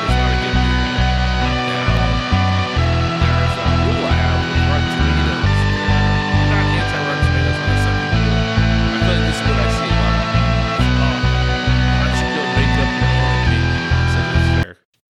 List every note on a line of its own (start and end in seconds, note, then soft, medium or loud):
0.06 0.37 B1 loud
0.06 0.52 B2 medium
0.06 0.52 F#3 medium
0.06 2.73 B3 medium
0.06 0.53 B3 medium
0.06 2.73 B4 medium
0.06 2.73 D5 medium
0.06 0.11 E5 medium
0.06 2.73 F#5 medium
0.11 0.19 F#5 loud
0.19 0.26 F#5 medium
0.27 0.33 F#5 medium
0.34 0.41 F#5 medium
0.42 0.49 F#5 medium
0.49 0.95 B2 medium
0.49 0.97 F#3 medium
0.49 0.56 F#5 medium
0.53 0.82 B1 loud
0.53 0.97 B3 loud
0.53 0.63 F#5 loud
0.63 0.71 F#5 medium
0.71 0.79 F#5 medium
0.79 0.86 F#5 medium
0.87 0.94 F#5 loud
0.96 1.55 B1 loud
0.96 1.40 B2 medium
0.96 1.41 F#3 medium
0.96 1.42 B3 loud
0.96 1.01 F#5 medium
1.01 1.09 F#5 medium
1.10 1.17 F#5 medium
1.18 1.25 F#5 medium
1.25 1.33 F#5 medium
1.34 1.41 F#5 medium
1.41 1.85 B2 medium
1.41 1.85 F#3 loud
1.41 1.86 B3 loud
1.41 1.52 D5 loud
1.41 1.49 F#5 medium
1.52 1.59 D5 medium
1.60 1.67 D5 medium
1.68 1.75 D5 medium
1.75 1.82 D5 loud
1.82 1.90 D5 medium
1.86 2.16 A1 loud
1.86 2.30 B2 medium
1.86 2.30 F#3 medium
1.86 2.31 B3 loud
1.86 2.76 F#4 medium
1.91 1.98 D5 loud
1.98 2.05 D5 medium
2.06 2.13 D5 loud
2.13 2.20 D5 medium
2.21 2.28 D5 loud
2.28 2.73 B2 loud
2.28 2.74 F#3 loud
2.28 5.82 B3 loud
2.28 2.36 D5 medium
2.32 2.60 F#2 medium
2.36 2.43 D5 loud
2.43 2.51 D5 medium
2.52 2.58 D5 loud
2.59 2.66 D5 medium
2.67 2.74 D5 medium
2.74 3.05 E1 medium
2.74 3.19 E2 medium
2.74 3.20 B2 medium
2.74 3.20 E3 loud
2.74 5.41 E3 medium
2.74 5.41 E4 medium
2.74 2.78 D5 medium
2.74 5.41 F#5 medium
2.78 2.86 E5 medium
2.86 2.94 E5 medium
2.94 3.01 E5 medium
3.01 3.09 E5 medium
3.09 3.17 E5 medium
3.17 3.63 E2 medium
3.17 3.63 B2 medium
3.17 3.24 E5 medium
3.21 3.50 E1 medium
3.21 3.64 E3 loud
3.21 4.08 G3 medium
3.21 3.32 E5 medium
3.32 3.39 E5 medium
3.40 3.46 E5 medium
3.46 3.54 E5 medium
3.55 3.62 E5 medium
3.64 3.94 E1 medium
3.64 4.08 E2 medium
3.64 4.08 B2 medium
3.64 4.08 E3 loud
3.64 3.75 E5 medium
3.76 3.84 E5 medium
3.84 3.91 E5 medium
3.92 4.00 E5 medium
4.01 4.09 E5 medium
4.09 4.39 E1 medium
4.09 4.53 E2 loud
4.09 4.53 B2 loud
4.09 4.54 E3 loud
4.09 4.98 G3 medium
4.09 4.17 F#5 loud
4.18 4.25 F#5 medium
4.26 4.33 F#5 loud
4.34 4.41 F#5 medium
4.42 4.50 F#5 loud
4.50 4.57 F#5 medium
4.54 4.83 E1 medium
4.54 4.98 E2 medium
4.54 4.98 B2 medium
4.54 4.98 E3 medium
4.54 5.44 F#4 medium
4.54 4.64 F#5 loud
4.64 4.72 F#5 medium
4.72 4.80 F#5 loud
4.80 4.87 F#5 medium
4.87 4.94 F#5 loud
4.95 5.02 F#5 medium
4.99 5.28 D2 loud
4.99 5.41 E2 loud
4.99 5.41 B2 loud
4.99 5.41 E3 loud
4.99 5.44 G3 medium
4.99 5.10 F#5 loud
5.10 5.18 F#5 medium
5.19 5.25 F#5 loud
5.25 5.33 F#5 medium
5.33 5.41 F#5 loud
5.41 5.72 G1 loud
5.41 5.87 G2 medium
5.41 5.87 D3 medium
5.41 8.08 G3 medium
5.41 5.87 G3 loud
5.41 8.09 B4 medium
5.41 8.09 D5 medium
5.41 5.46 F#5 medium
5.46 5.53 A5 loud
5.53 5.61 A5 medium
5.62 5.69 A5 medium
5.70 5.76 A5 medium
5.76 5.84 A5 medium
5.85 6.17 G1 medium
5.85 6.31 G2 medium
5.85 6.32 D3 loud
5.85 6.32 G3 medium
5.85 6.77 B3 medium
5.85 5.92 A5 medium
5.93 5.98 A5 loud
5.99 6.06 A5 medium
6.07 6.15 A5 loud
6.15 6.22 A5 medium
6.22 6.29 A5 medium
6.29 6.76 G2 medium
6.29 6.76 D3 medium
6.29 6.77 G3 loud
6.29 6.36 A5 medium
6.34 6.90 G1 loud
6.34 6.44 A5 medium
6.44 6.52 A5 medium
6.52 6.60 A5 medium
6.60 6.67 A5 medium
6.67 6.75 A5 medium
6.75 7.21 G2 medium
6.75 7.22 D3 loud
6.75 7.22 G3 loud
6.75 7.66 B3 medium
6.75 6.80 A5 medium
6.80 6.87 G5 loud
6.87 6.95 G5 medium
6.95 7.03 G5 medium
7.04 7.10 G5 medium
7.11 7.18 G5 loud
7.18 7.66 G2 medium
7.18 7.26 G5 loud
7.23 7.51 E1 medium
7.23 7.66 D3 loud
7.23 7.67 G3 loud
7.23 8.12 G4 medium
7.27 7.33 G5 loud
7.33 7.41 G5 medium
7.42 7.48 G5 loud
7.48 7.56 G5 medium
7.56 7.63 G5 loud
7.63 8.09 G2 medium
7.63 7.70 G5 medium
7.67 7.95 G1 medium
7.67 8.09 D3 loud
7.67 8.09 G3 loud
7.67 8.12 B3 medium
7.67 7.78 G5 loud
7.79 7.86 G5 medium
7.87 7.93 G5 medium
7.94 8.01 G5 medium
8.01 8.08 G5 loud
8.08 8.55 A2 medium
8.08 8.56 E3 loud
8.08 10.76 A3 medium
8.08 10.76 A4 medium
8.08 10.76 C5 medium
8.08 10.76 E5 medium
8.08 8.16 G5 medium
8.13 8.41 A1 medium
8.13 8.57 A3 loud
8.13 8.24 F#5 loud
8.24 8.31 F#5 medium
8.31 8.39 F#5 medium
8.40 8.47 F#5 medium
8.48 8.55 F#5 loud
8.56 8.85 A1 medium
8.56 9.00 A2 medium
8.56 9.00 E3 loud
8.56 9.01 A3 loud
8.56 9.44 C4 medium
8.56 8.63 F#5 medium
8.64 8.71 F#5 medium
8.72 8.78 F#5 medium
8.78 8.86 F#5 medium
8.87 8.95 F#5 medium
8.96 9.04 F#5 medium
9.01 9.29 A1 loud
9.01 9.44 A2 medium
9.01 9.45 E3 loud
9.01 9.45 A3 loud
9.01 9.11 F#5 medium
9.12 9.19 F#5 medium
9.20 9.26 F#5 medium
9.26 9.34 F#5 medium
9.34 9.41 F#5 medium
9.41 9.48 F#5 medium
9.45 9.74 A1 medium
9.45 9.87 A2 loud
9.45 9.88 E3 loud
9.45 9.89 A3 loud
9.45 10.34 C4 medium
9.45 9.55 E5 medium
9.56 9.62 E5 medium
9.62 9.70 E5 medium
9.71 9.77 E5 medium
9.78 9.85 E5 medium
9.85 10.31 A2 medium
9.85 10.32 E3 loud
9.85 9.93 E5 medium
9.90 10.19 A1 medium
9.90 10.32 A3 loud
9.90 10.79 A4 medium
9.90 10.01 E5 medium
10.01 10.09 E5 medium
10.09 10.16 E5 loud
10.17 10.24 E5 medium
10.24 10.32 E5 loud
10.32 10.63 A#1 medium
10.32 10.76 A2 loud
10.32 10.76 E3 loud
10.32 10.76 A3 loud
10.32 10.79 C4 medium
10.32 10.39 E5 medium
10.40 10.45 E5 medium
10.45 10.53 E5 medium
10.54 10.62 E5 medium
10.62 10.68 E5 medium
10.68 10.76 E5 medium
10.77 11.07 B1 medium
10.77 11.22 B2 loud
10.77 11.23 F#3 medium
10.77 11.24 B3 loud
10.77 13.44 B4 medium
10.77 13.44 D5 medium
10.77 10.84 E5 medium
10.81 13.45 B3 medium
10.81 10.88 F#5 medium
10.89 10.96 F#5 medium
10.96 11.03 F#5 medium
11.04 11.11 F#5 medium
11.11 11.19 F#5 medium
11.19 11.26 F#5 medium
11.23 11.52 B1 medium
11.23 11.68 B2 medium
11.23 11.69 F#3 loud
11.23 11.69 B3 loud
11.23 11.34 F#5 medium
11.35 11.42 F#5 medium
11.42 11.49 F#5 medium
11.49 11.56 F#5 medium
11.57 11.64 F#5 medium
11.64 12.24 B1 loud
11.64 11.72 F#5 medium
11.69 12.11 B2 medium
11.69 12.11 F#3 loud
11.69 12.13 B3 loud
11.73 11.79 F#5 medium
11.79 11.87 F#5 medium
11.88 11.95 F#5 medium
11.95 12.01 F#5 medium
12.02 12.09 F#5 medium
12.12 12.56 B2 loud
12.12 12.57 F#3 loud
12.12 12.58 B3 loud
12.12 12.21 A5 loud
12.21 12.28 A5 medium
12.29 12.36 A5 loud
12.37 12.44 A5 loud
12.44 12.52 A5 loud
12.53 12.59 A5 loud
12.57 12.85 A1 loud
12.57 13.01 B2 medium
12.57 13.02 F#3 loud
12.57 13.03 B3 medium
12.57 13.46 F#4 medium
12.57 12.66 A5 loud
12.66 12.74 A5 loud
12.75 12.82 A5 loud
12.82 12.90 A5 loud
12.90 12.97 A5 loud
12.98 13.48 B1 loud
12.98 13.04 A5 loud
13.02 13.44 B2 loud
13.02 13.44 F#3 loud
13.02 14.63 B3 loud
13.02 13.12 A5 loud
13.13 13.19 A5 loud
13.20 13.27 A5 loud
13.28 13.35 A5 medium
13.36 13.43 A5 loud
13.44 13.75 E1 medium
13.44 13.89 E2 medium
13.44 13.89 B2 medium
13.44 14.63 E3 medium
13.44 13.90 E3 loud
13.44 14.63 E4 medium
13.44 13.54 G5 loud
13.44 13.47 A5 medium
13.54 13.62 G5 medium
13.63 13.69 G5 medium
13.70 13.77 G5 medium
13.78 13.85 G5 medium
13.85 13.93 G5 medium
13.90 14.19 E1 medium
13.90 14.32 E2 medium
13.90 14.33 B2 medium
13.90 14.33 E3 medium
13.90 14.63 G3 medium
13.90 14.00 G5 medium
14.00 14.07 G5 medium
14.08 14.15 G5 medium
14.16 14.23 G5 medium
14.23 14.31 G5 medium
14.31 14.63 E1 medium
14.31 14.63 E2 medium
14.31 14.63 B2 medium
14.31 14.63 E3 medium
14.31 14.39 G5 medium
14.39 14.46 G5 medium
14.47 14.54 G5 medium
14.54 14.62 G5 medium